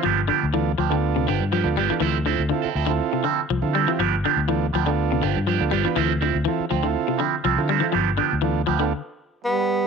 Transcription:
<<
  \new Staff \with { instrumentName = "Transistor combo organ" } { \time 4/4 \key g \mixolydian \tempo 4 = 122 r4 <b d' f' a'>16 r8 <b d' f' a'>8. r8. <b d' f' a'>16 r16 <b d' f' a'>16 | r4 <c' e' f' a'>16 r8 <c' e' f' a'>8. r8. <c' e' f' a'>16 r16 <c' e' f' g'>16 | r4 <b d' f' a'>16 r8 <b d' f' a'>8. r8. <b d' f' a'>16 r16 <b d' f' b'>16 | r4 <c' e' f' a'>16 r8 <c' e' f' a'>8. r8. <c' e' f' a'>16 r16 <c' e' f' a'>16 |
r4 <b d' f' a'>16 r8 <b d' f' a'>16 r2 | }
  \new Staff \with { instrumentName = "Clean electric guitar" } { \time 4/4 \key g \mixolydian <f b d' g'>16 r16 <f b d' g'>16 r8. <f d' g'>16 r8. <f b d' g'>16 r16 <f b d' g'>16 r16 <f b d' g'>16 r16 | <f c' e' a'>16 r16 <f c' e' a'>16 r8 <c' e' a'>16 <f c' e' a'>16 r8. <f c' e' a'>16 r8. <f c' e' a'>16 r16 | <f b d' g'>16 r16 <f b d' g'>16 r8. <f b d' g'>16 r8. <f b d' g'>16 r16 <f b d' g'>16 r16 <f b d' g'>16 r16 | <f c' e' a'>16 r16 <f c' e'>16 r8. <f c'>16 r8. <f c' e'>16 r16 <f c' e' a'>16 r16 <f c' e' a'>16 r16 |
<f b d' g'>16 r16 <f b d' g'>16 r8. <f b d' g'>16 r2 r16 | }
  \new Staff \with { instrumentName = "Tenor saxophone" } { \time 4/4 \key g \mixolydian r1 | r1 | r1 | r1 |
r2. b4 | }
  \new Staff \with { instrumentName = "Trombone" } { \clef bass \time 4/4 \key g \mixolydian r1 | r1 | r1 | r1 |
r2. g4 | }
  \new Staff \with { instrumentName = "Clean electric guitar" } { \clef bass \time 4/4 \key g \mixolydian f8 d8 e8 f16 d8 c16 d8 f8 g16 e16 | e8 d8 d8 r16 d8 c16 d8 f8 g16 e16 | f8 d8 e8 f16 d8 c16 d8 f8 g16 e16 | e8 d8 e8 f16 d8 c16 d8 f8 g16 e16 |
f8 d8 e8 f16 d8 r4. r16 | }
  \new Staff \with { instrumentName = "Fingered electric bass" } { \clef bass \time 4/4 \key g \mixolydian g,,8 r16 d,8. d,4 g,,16 g,8 d,16 g,,16 r16 | d,8. d,16 r8 d,8 r4 c,16 d8 r16 | g,,8 r16 d,8. d,4 g,,16 g,8 d,16 g,,16 r16 | d,8. d,16 r8 d,8 r4 c,16 d8 r16 |
g,,8 r16 d,8. d,8 r2 | }
>>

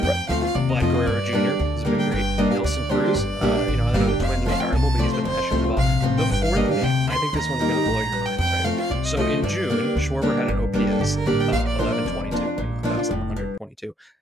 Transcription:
<<
  \new Staff \with { instrumentName = "Fiddle" } { \time 4/4 \key g \minor \tempo 4 = 230 g''4 f''8 f''8 d''8 ees''8 ees''4 | d''2. r8 g''8 | g''4 ees''8 f''8 d''4 c''8 c''8 | d''2. f''8 g''8 |
f''4 f''8 g''8 a''4 d''8 c''8 | c''4. r8 f''4 r8 g''8 | g''8 f''8 ees''8 f''8 g''4 c'''4 | bes''2.~ bes''8 g''8 |
g''4 f''8 f''8 d''8 ees''8 ees''4 | d''2. r4 | r4. a'8 g'8 bes'8 d''8 g''8 | f''8 d''8 c''8 d''4 r4. |
r1 | }
  \new Staff \with { instrumentName = "Steel-string acoustic guitar" } { \time 4/4 \key g \minor << { r4 <f a c' f'>8 <c' f'>8 r4 <f a c' f'>8 <c' f'>8 | r4 <g bes d' g'>8 <d' g'>8 r4 <g bes d' g'>4 | r4 <g bes d' g'>8 <d' g'>8 r4 <g bes d' g'>4 | r4 <g bes d' g'>8 <d' g'>8 r4 <g bes d' g'>8 <d' g'>8 |
r4 <f a c' f'>4 r4 <f a c' f'>4 | r4 <f a c' f'>8 <c' f'>8 r4 <f a c' f'>4 | r4 <g bes d' g'>8 <d' g'>8 r2 | r4 <g bes ees' g'>8 <ees' g'>8 r2 |
r4 <f a c' f'>8 <c' f'>8 r4 <f a c' f'>4 | r4 <g bes d' g'>4 r4 <g bes d' g'>4 | r4 <g bes d' g'>4 r4 <g bes d' g'>4 | r4 <f bes d' f'>4 r4 <f bes d' f'>8 <d' f'>8 |
r4 <f bes d' f'>8 <d' f'>8 r2 | } \\ { f,2 c2 | g,2 d2 | g,2 d2 | g,2 d2 |
f,2 c2 | f,2 c2 | g,2 c4 d4 | ees2 a,4 g,4 |
f,2 c2 | g,2 d2 | g,2 d2 | bes,2 f,2 |
bes,2 a,4 g,4 | } >> }
  \new Staff \with { instrumentName = "Upright bass" } { \clef bass \time 4/4 \key g \minor f,4 d,4 ees,4 f,4 | g,2 d,2 | g,,2 d,2 | g,,4 bes,,4 a,,4 g,,4 |
f,,2 c,2 | f,,4 c,4 bes,,4 a,,4 | g,,2 d,2 | ees,2 bes,,2 |
f,2 c,2 | g,2 d,2 | g,,4 f,,4 g,,4 a,,4 | bes,,2 f,,2 |
bes,,2 f,,2 | }
>>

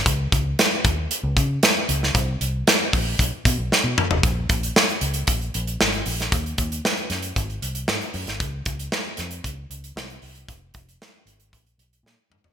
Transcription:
<<
  \new Staff \with { instrumentName = "Fingered electric bass" } { \clef bass \time 4/4 \key bes \minor \tempo 4 = 115 des,8 des,8 r8 ees,8 r16 des,16 des8 r8 des,8 | c,8 c,8 r8 bes,,8 ces,16 r16 ces16 ces,16 r16 ces16 r16 f,,16 | bes,,8 bes,,8 r8 des,8 bes,,8 bes,,8 aes,,8 bes,,8 | ees,8 ees,8 r8 ges,8 aes,,8 c,8 aes,16 r16 ges,16 aes,,16 |
des,8 des,8 r8 f,8 des,8 des,8 c,8 c,8 | f,,8 f,,8 r8 aes,,8 bes,,8 ces,8 bes,16 r16 aes,16 f,,16 | }
  \new DrumStaff \with { instrumentName = "Drums" } \drummode { \time 4/4 <hh bd>8 <hh bd>8 <hh sn>8 <hh bd>8 hh8 <hh bd>8 <hh sn>8 hh16 sn16 | <hh bd>8 hh8 <hh sn>8 <hho bd>8 <hh bd>8 <hh bd>8 sn8 toml16 tomfh16 | <hh bd>8 <hh bd>16 hh16 sn16 hh16 hh16 hh16 <hh bd>16 hh16 hh16 hh16 sn16 hh16 hho16 <hh sn>16 | <hh bd>16 hh16 <hh bd>16 hh16 sn16 hh16 <hh sn>16 hh16 <hh bd>16 hh16 hh16 hh16 sn16 hh16 hho16 <hh sn>16 |
<hh bd>8 <hh bd>16 hh16 sn8 <hh sn>16 hh16 <hh bd>8 hh16 hh16 sn16 hh16 hho16 hh16 | <hh bd>8 <hh bd>16 hh16 sn8 hh16 hh16 <hh bd>16 hh16 hh16 hh16 sn8 toml16 tomfh16 | }
>>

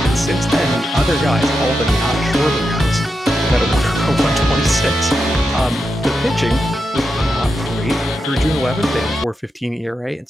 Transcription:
<<
  \new Staff \with { instrumentName = "Lead electric guitar" } { \time 4/4 \key a \major \tempo 4 = 130 <cis' cis''>4 <cis' cis''>2~ <cis' cis''>8 r8 | <fis' fis''>4 <gis' gis''>4 <a' a''>8 <fis' fis''>8 <e' e''>4 | <fis' fis''>8 <e' e''>8 <gis' gis''>4 <a' a''>4 r4 | r4 b'8 a'4 e''8 cis''8 e''8 |
r2. d''8 cis''8 | }
  \new Staff \with { instrumentName = "Clean electric guitar" } { \time 4/4 \key a \major r1 | r1 | r1 | a,8 a8 a'8 cis'8 a8 a'8 cis'8 a'8 |
a,8 a8 a'8 cis'8 a8 a'8 d8 a'8 | }
  \new Staff \with { instrumentName = "Distorted electric guitar" } { \clef bass \time 4/4 \key a \major <a, e>8 <a, e>8 <a, e a>8 r8 <cis gis cis'>8 <a, e>8 <d a d'>4 | <a, e a>8 <a, e>8 <cis gis cis'>8 <a, e>8 <a, e>8 r8 <a, e a>8 <b, fis b>8 | <a, e>8 <a, e>8 <a, e a>8 <d a d'>8 <a, e a>8 <e b e'>8 <d a d'>8 <cis gis cis'>8 | <a, e a>8 <a, e>8 <cis gis cis'>8 <a, e>8 <a, e>8 r8 <a, e a>8 <b, fis b>8 |
<a, e>8 <a, e>8 <a, e a>8 r8 <cis gis cis'>8 <a, e>8 <d a d'>4 | }
  \new Staff \with { instrumentName = "Overdriven electric guitar" } { \clef bass \time 4/4 \key a \major <a, e>8 <a, e>8 <a, e a>8 r8 <cis gis cis'>8 <a, e>8 <d a d'>4 | <a, e a>8 <a, e>8 <cis gis cis'>8 <a, e>8 <a, e>8 r8 <a, e a>8 <b, fis b>8 | <a, e>8 <a, e>8 <a, e a>8 <d a d'>8 <a, e a>8 <e b e'>8 <d a d'>8 <cis gis cis'>8 | r1 |
r1 | }
  \new Staff \with { instrumentName = "Picked electric bass" } { \clef bass \time 4/4 \key a \major a,,8 a,,8 a,,8 r8 cis,8 a,,8 d,4 | a,,8 a,,8 cis,8 a,,8 a,,8 r8 a,,8 b,,8 | a,,8 a,,8 a,,8 d,8 a,,8 e,8 d,8 cis,8 | a,,8 a,,8 cis,8 a,,8 a,,8 r8 a,,8 b,,8 |
a,,8 a,,8 a,,8 r8 cis,8 a,,8 d,4 | }
  \new DrumStaff \with { instrumentName = "Drums" } \drummode { \time 4/4 <hho bd>4 <hho sn>4 <hho bd>4 <hho sn>4 | <hho bd>8 sn8 <hho sn>4 <hho bd>4 <hho sn>8 bd8 | <hho bd>8 sn8 <hho sn>8 bd8 <hho bd>4 <hho sn>8 bd16 sn16 | <hho bd>16 sn8. <hho sn>4 <hho bd>4 <hho sn>8 <bd sn>8 |
<hho bd>16 sn8. <hho sn>4 <hho bd>4 <hho sn>4 | }
>>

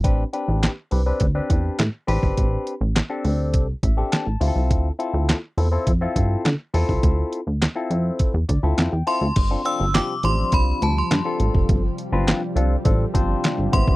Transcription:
<<
  \new Staff \with { instrumentName = "Synth bell" } { \time 4/4 \key g \mixolydian \tempo 4 = 103 r1 | r1 | r1 | r2. r8 c'''8~ |
c'''8 e'''8 d'''8 c'''8 b''8 a''16 c'''8. r8 | r2. r8 c'''8 | }
  \new Staff \with { instrumentName = "Tine electric piano" } { \time 4/4 \key g \mixolydian << { r1 | r2 r8 e''8 a''4 | r1 | r2 r8 d''16 e''16 g''8 a''8 |
r1 | r1 | } \\ { <c' d' g' b'>16 r16 <c' d' g' b'>8. r16 <c' d' g' b'>16 <c' d' g' b'>16 r16 <c' d' g' b'>8. r8 <c' d' g' b'>8~ | <c' d' g' b'>8 r8. <c' d' g' a'>4 r8 <c' d' g' a'>8 r16 <c' e' f' g' a'>8~ | <c' e' f' g' a'>16 r16 <c' e' f' a'>8. r16 <c' e' f' a'>16 <c' e' f' a'>16 r16 <c' e' f' a'>8. r8 <c' e' f' a'>8~ | <c' e' f' a'>8 r8. <c' e' f' a'>4 r8 <c' e' f' a'>8 r16 <c' e' f' a'>16 r16 |
r16 <c' d' f' a'>16 <c' d' f' a'>16 r16 <c' d' f' g'>16 r16 <c' d' f' g'>4 r8. <c' d' f' a'>8.~ | <c' d' f' a'>16 r8 <c' d' f' b'>8 r16 <c' d' f' a'>16 r16 <c' d' f' a'>16 r16 <c' d' f' c''>4 <b c' e' g'>8 | } >> }
  \new Staff \with { instrumentName = "Analog synth pad" } { \clef bass \time 4/4 \key g \mixolydian << { r1 | r1 | r1 | r1 |
<f g>1~ | <f g>2.~ <f g>8 a8 | } \\ { r1 | r1 | r1 | r1 |
c1~ | c1 | } >> }
  \new Staff \with { instrumentName = "Analog synth bass" } { \clef bass \time 4/4 \key g \mixolydian a,,8 r16 a,,8 r16 c,8 d,8 e,8 a,16 r16 a,,16 g,,16 | a,,8 r16 a,,8 r16 d,8 c,8 a,,8 r16 a,,16 d,16 c,16 | d,8 r16 d,8 r16 e,8 f,8 g,8 d16 r16 e,16 c,16 | d,8 r16 d,8 r16 f,8 r16 e,16 d,16 d,16 f,16 e,16 r16 d,16 |
g,,8 r16 g,,8 r16 a,,8 c,8 d,8 g,16 r16 a,,16 f,,16 | g,,8 r16 g,,8 r16 c,8 a,,8 g,,8 r16 g,,16 a,,16 g,,16 | }
  \new DrumStaff \with { instrumentName = "Drums" } \drummode { \time 4/4 <hh bd>8 hh8 <hc hh sn>8 hho8 <hh bd>8 <hh bd>8 <hc hh sn>8 hho16 bd16 | <hh bd>8 hh8 <hc hh sn>8 hho8 <hh bd>8 <hh bd>8 <hc hh sn>8 hho8 | <hh bd>8 hh8 <hc hh sn>8 hho8 <hh bd>8 <hh bd>8 <hc hh sn>8 hho16 bd16 | <hh bd>8 hh8 <hc hh sn>8 hh8 <hh bd>8 <hh bd>8 <hc hh sn>8 hho8 |
<cymc hh bd>8 hh8 <hc hh sn>8 hh8 <hh bd>8 hh8 <hc hh sn>8 hh16 bd16 | <hh bd>8 hh8 <hc hh sn>8 hh8 <hh bd>8 <hh bd>8 <hc hh sn>8 <hh bd>16 bd16 | }
>>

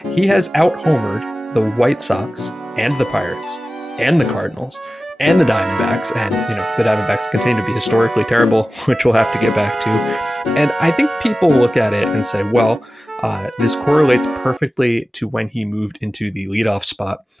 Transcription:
<<
  \new Staff \with { instrumentName = "Violin" } { \time 4/4 \key fis \phrygian \tempo 4 = 115 r1 | r4. b''4 a''8 g''8 fis''8 | r1 | r1 |
r1 | r1 | r1 | }
  \new Staff \with { instrumentName = "Bandoneon" } { \time 4/4 \key fis \phrygian << { r4 gis'8 ais'4 fis'8 e'8 d'8 | cis'8 b4 r2 r8 | r4 cis''8 d''8 cis''8 e''8. fis''8 g''16 | a''8 fis''4. d''8 b'8 d''8. r16 |
r4 e''8 eis''4 gis''4. | fis''4. e''8 fis''8 e''8 fis''8. r16 | r4 a'8 b'8 ais'8 cis''8. d''8 r16 | } \\ { r4. <cis' fis'>2 r8 | fis8 <d fis>2 r4. | r2 <e' ais'>8 <ais' cis''>4. | <dis'' fis''>8 <a' dis''>4. <fis' b'>4 <fis' b'>4 |
r4. <gis' b'>4 <b' eis''>4. | <ais' cis''>2 <ais' cis''>4 <ais' cis''>4 | r2 <cis' fis'>8 <fis' ais'>4. | } >> }
  \new Staff \with { instrumentName = "Bandoneon" } { \time 4/4 \key fis \phrygian <gis cis' eis'>8 <gis cis' eis'>4. <ais cis' fis'>2 | <b d' fis'>8 <b d' fis'>2.~ <b d' fis'>8 | <b d' a'>8 r4. <ais e' fis'>8 r8 <ais e' fis'>8 r8 | <a b dis'>8 r4. <g b fis'>8 r8 <g b fis'>8 r8 |
<cis a cis' e'>8 r4. <b cis' eis'>8 r8 <b cis' eis'>8 r8 | <ais cis' fis'>8 r4. <ais cis' fis'>8 r8 <ais cis' fis'>8 r8 | <cis' d' fis'>8 r4. <ais cis' fis'>8 r8 <ais cis' fis'>8 r8 | }
  \new Staff \with { instrumentName = "Nylon-string guitar" } { \time 4/4 \key fis \phrygian <cis eis gis cis' eis'>8 <cis eis gis cis' eis'>8 r2. | <b, fis b d' fis'>8 <b, fis b d' fis'>8 r2. | <b, d a b fis'>8 r4. <fis, cis e ais cis' fis'>8 r8 <fis, cis e ais cis' fis'>8 r8 | <b, dis a b fis'>8 r4. <g b fis'>8 r8 <g b fis'>8 r8 |
<cis e a cis' e'>8 r4. <cis eis gis b gis'>8 r8 <cis eis gis b gis'>8 r8 | <fis, cis fis ais cis' fis'>8 r4. <fis, cis fis ais cis' fis'>8 r8 <fis, cis fis ais cis' fis'>8 r8 | <d a cis' fis'>8 r4. <ais cis' fis'>8 r8 <ais cis' fis'>8 r8 | }
>>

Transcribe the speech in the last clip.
He has out homered the White Sox and the Pirates and the Cardinals and the Diamondbacks. And, you know, the Diamondbacks continue to be historically terrible, which we'll have to get back to. And I think people look at it and say, well, uh, this correlates perfectly to when he moved into the leadoff spot